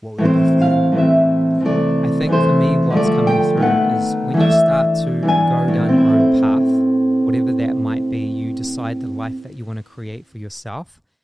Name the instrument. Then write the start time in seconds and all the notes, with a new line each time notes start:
nylon-string guitar
0.18 A2 E3
0.23 C4 C5
0.61 F5
0.92 A2 E3
0.96 C4 E5
1.61 C3 E3
1.65 A3 D5
2.27 C3 E3 A3
2.32 C5
2.90 D3 F3
2.95 A3 D5
3.27 G5
3.57 D#3 A3
3.62 B3 F#5
4.34 E3 A3
4.39 D4 E5
5.23 E3 B3
5.27 D4 G#5
5.68 A2
5.89 C4
5.98 E4
6.09 A4
6.20 C5